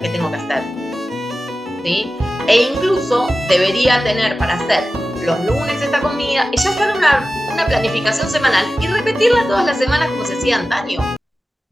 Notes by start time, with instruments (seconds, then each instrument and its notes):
0.00 upright piano A2, fiddle B4
0.20 upright piano A3 C#4 E4, fiddle A4
0.38 upright piano A3 C#4 E4, fiddle G#4
0.54 upright piano E2, fiddle A4
0.75 upright piano A3 C#4 E4, fiddle A4
0.93 upright piano A3 C#4 E4, fiddle C#5
1.09 upright piano B2, fiddle B4
1.30 upright piano B3 D4 F#4, fiddle D5
1.48 upright piano B3 D4 F#4, fiddle B4
1.65 upright piano F#2, fiddle A4
1.79 fiddle B4
1.87 upright piano B3 D4 F#4, fiddle A4
2.03 upright piano B3 D4 F#4, fiddle B4
2.19 upright piano E2, fiddle G#4, five-string banjo G#4, bodhran
2.39 upright piano G#3 C#4 E4, five-string banjo B4, fiddle B4, bodhran
2.57 upright piano G#3 C#4 E4, fiddle D5, five-string banjo D5, bodhran
2.73 upright piano B1, fiddle C#5, five-string banjo C#5, bodhran
2.94 upright piano G#3 C#4 E4, fiddle C#5, five-string banjo C#5, bodhran
3.11 upright piano G#3 C#4 E4, fiddle F#5, five-string banjo F#5
3.28 upright piano D2, five-string banjo E5, fiddle E5, bodhran
3.49 upright piano B3 D4 F#4, fiddle D5, five-string banjo D5, bodhran
3.66 upright piano B3 D4 F#4, fiddle C#5, five-string banjo C#5, bodhran
3.83 upright piano D2, fiddle B4, five-string banjo B4, bodhran
4.06 upright piano B3 D4 F#4, bodhran
4.22 upright piano B3 D4 F#4, bodhran
4.39 upright piano E2, fiddle G#4, five-string banjo G#4, bodhran
4.60 upright piano G#3 E4 F#4, fiddle B4, five-string banjo B4, bodhran
4.77 upright piano G#3 E4 F#4, fiddle D5, five-string banjo D5
4.91 upright piano B1, fiddle C#5, five-string banjo C#5 D5, bodhran
5.13 upright piano G#3 E4 F#4, five-string banjo C#5, fiddle C#5, bodhran
5.31 upright piano G#3 E4 F#4, five-string banjo F#5, fiddle F#5, bodhran
5.48 upright piano A2, five-string banjo E5, fiddle E5, bodhran
5.68 upright piano B3 C#4 A4, five-string banjo D5, fiddle D5, bodhran
5.84 upright piano B3 C#4 A4, five-string banjo C#5, fiddle C#5, bodhran
6.01 upright piano E2, five-string banjo B4, fiddle B4, bodhran
6.23 upright piano B3 C#4 A4, bodhran
6.40 upright piano B3 C#4 A4, bodhran
6.57 upright piano F#2, five-string banjo F#5, fiddle F#5, bodhran
6.77 upright piano A3 F#4, five-string banjo E5, fiddle E5, bodhran
6.81 upright piano G#4
6.95 upright piano A3 F#4 G#4, fiddle F#5, five-string banjo F#5, bodhran
7.06 fiddle B5
7.12 upright piano C#2, five-string banjo A5, fiddle A5, bodhran
7.33 upright piano A3 F#4 G#4, bodhran
7.48 upright piano A3, five-string banjo G#5, fiddle G#5, bodhran
7.53 upright piano F#4 G#4
7.66 upright piano C#2, five-string banjo E5, fiddle E5, bodhran
7.86 five-string banjo D5, fiddle D5, bodhran
7.91 upright piano C#4 E4 G#4
8.04 upright piano C#4 E4 G#4, five-string banjo E5, fiddle E5, bodhran
8.14 five-string banjo D5
8.20 five-string banjo C#5, bodhran
8.25 upright piano G#1, fiddle C#5
8.43 upright piano C#4 E4 G#4, bodhran
8.61 upright piano C#4 E4 G#4, bodhran
8.77 upright piano A2, five-string banjo A4, fiddle A4, bodhran
8.98 upright piano A3 B3 C#4, five-string banjo B4, fiddle B4, bodhran
9.15 upright piano A3 B3 C#4, five-string banjo D5, fiddle D5, bodhran
9.32 upright piano E2, five-string banjo C#5, fiddle C#5, bodhran
9.52 upright piano A3 B3 C#4, five-string banjo C#5, fiddle C#5, bodhran
9.70 upright piano A3 B3 C#4, five-string banjo B4, fiddle B4, bodhran
9.87 upright piano B2, five-string banjo B4, fiddle B4, bodhran
10.08 upright piano B3 C#4 D4, bodhran
10.25 upright piano B3 C#4 D4, bodhran
10.42 upright piano F#2, bodhran
10.64 upright piano B3 C#4 D4, bodhran
10.81 upright piano B3 C#4 D4, bodhran
10.99 upright piano E1 E2, five-string banjo G#4, fiddle G#4, bodhran